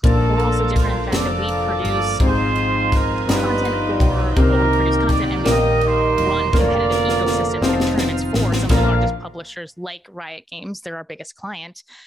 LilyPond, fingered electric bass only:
\new Staff \with { instrumentName = "Fingered electric bass" } { \clef bass \time 6/8 \key bes \major \tempo 4. = 55 bes,,4. f,,4 g,,8 | aes,,4. g,,4 b,,8 | c,4. bes,,4 e,,8 | f,,4. f,,4 a,,8 |
bes,,8 r2 r8 | }